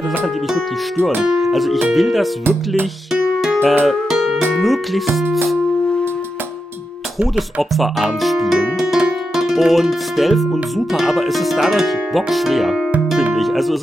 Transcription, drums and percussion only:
0.01 darbuka ka
0.16 riq, darbuka tek
0.82 darbuka ka
0.98 riq
1.15 riq, darbuka tek
1.49 darbuka ka
1.81 riq, darbuka tek
2.14 darbuka ka
2.46 riq, darbuka dum
2.64 darbuka ka
2.79 riq, darbuka tek
3.44 darbuka ka
3.62 riq
3.77 riq, darbuka tek
4.10 darbuka ka
4.43 riq, darbuka tek
4.76 darbuka ka
5.08 riq, darbuka dum
5.25 riq, darbuka ka
5.41 riq, darbuka tek
6.06 riq, darbuka ka
6.22 riq, darbuka ka
6.40 riq, darbuka tek
6.72 riq, darbuka ka
7.05 riq, darbuka tek
7.22 darbuka ka
7.38 darbuka tek
7.55 darbuka ka
7.71 darbuka dum
8.04 darbuka tek
9.00 darbuka tek
9.66 darbuka tek
9.99 darbuka ka
10.31 darbuka dum
10.63 darbuka tek
11.62 darbuka tek
12.27 darbuka tek
12.61 darbuka ka
12.94 darbuka dum
13.26 darbuka tek

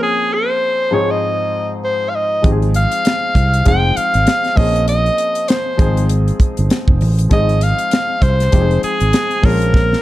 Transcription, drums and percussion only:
2.44 kick, closed hi-hat
2.62 closed hi-hat
2.74 closed hi-hat
2.91 closed hi-hat
3.05 snare, closed hi-hat
3.35 kick, closed hi-hat
3.54 closed hi-hat
3.66 kick, closed hi-hat
3.97 closed hi-hat
4.14 closed hi-hat
4.27 snare, closed hi-hat
4.44 snare, closed hi-hat
4.57 kick, open hi-hat
4.76 closed hi-hat
4.88 closed hi-hat
5.06 closed hi-hat
5.18 closed hi-hat
5.35 closed hi-hat
5.48 snare, closed hi-hat
5.79 kick, closed hi-hat
5.97 closed hi-hat
6.09 closed hi-hat
6.28 closed hi-hat
6.40 kick, closed hi-hat
6.57 closed hi-hat
6.70 snare, closed hi-hat
6.88 kick
7.01 open hi-hat
7.19 closed hi-hat
7.31 kick, closed hi-hat
7.49 closed hi-hat
7.61 closed hi-hat
7.78 closed hi-hat
7.91 snare, closed hi-hat
8.22 kick, closed hi-hat
8.40 snare, closed hi-hat
8.52 kick, closed hi-hat
8.71 closed hi-hat
8.83 closed hi-hat
9.00 closed hi-hat
9.13 snare, closed hi-hat
9.31 closed hi-hat
9.44 kick, open hi-hat
9.62 closed hi-hat
9.74 kick, snare
9.93 snare

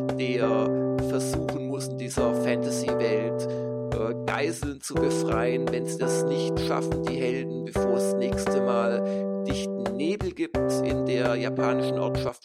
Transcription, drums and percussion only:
0.09 cajon slap
0.43 cajon slap
0.77 cajon slap
0.99 cajon bass
1.13 cajon slap
1.33 cajon bass
1.48 cajon slap
1.83 cajon slap
2.17 cajon bass
2.52 cajon slap
2.88 cajon slap
3.56 cajon slap
3.92 cajon bass
4.27 cajon slap
4.63 cajon bass
4.97 cajon bass
5.18 cajon slap
5.32 cajon bass
5.53 cajon slap
5.67 cajon slap
6.01 cajon slap
6.35 cajon slap
6.57 cajon bass
6.71 cajon slap
6.92 cajon bass
7.06 cajon slap
7.41 cajon slap
7.76 cajon bass
7.97 cajon slap
8.11 cajon slap
8.32 cajon bass
8.46 cajon slap
8.81 cajon slap
9.14 cajon slap
9.50 cajon bass
9.85 cajon slap
10.21 cajon bass
10.55 cajon bass
10.76 cajon slap
10.90 cajon bass
11.11 cajon slap
11.25 cajon slap
11.59 cajon slap
11.93 cajon slap
12.15 cajon bass

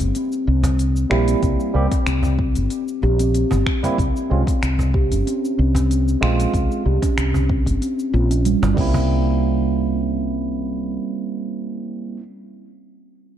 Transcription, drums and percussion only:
0.00 open hi-hat, cabasa
0.15 open hi-hat, cabasa
0.32 cabasa
0.63 cajon bass, cajon slap, open hi-hat, cabasa
0.79 open hi-hat, cabasa
0.96 cabasa
1.11 finger snap
1.28 open hi-hat, cabasa
1.43 kick, open hi-hat, cabasa
1.60 cabasa
1.92 kick, cajon slap, open hi-hat, cabasa
2.07 finger snap, open hi-hat, cabasa
2.23 cajon bass, cabasa
2.39 kick
2.55 open hi-hat, cabasa
2.70 open hi-hat, cabasa
2.88 cabasa
3.02 cajon slap
3.19 open hi-hat, cabasa
3.35 open hi-hat, cabasa
3.51 cajon bass, cajon slap, cabasa
3.66 finger snap, kick
3.84 cajon bass, open hi-hat, cabasa
3.98 kick, open hi-hat, cabasa
4.17 cabasa
4.47 kick, cajon slap, open hi-hat, cabasa
4.63 finger snap, open hi-hat, cabasa
4.79 cajon bass, cajon slap, cabasa
4.94 kick
5.12 open hi-hat, cabasa
5.27 open hi-hat, cabasa
5.45 cabasa
5.75 cajon bass, cajon slap, open hi-hat, cabasa
5.91 open hi-hat, cabasa
6.08 cabasa
6.23 finger snap
6.40 open hi-hat, cabasa
6.54 kick, open hi-hat, cabasa
6.72 cabasa
7.02 kick, cajon slap, open hi-hat, cabasa
7.18 finger snap, open hi-hat, cabasa
7.34 cajon bass, cabasa
7.49 kick
7.66 kick, open hi-hat, cabasa
7.82 open hi-hat, cabasa
7.99 cabasa
8.14 cajon slap
8.31 open hi-hat, cabasa
8.45 open hi-hat, cabasa
8.63 cajon bass, cajon slap, cabasa
8.77 kick, crash
8.94 cajon bass

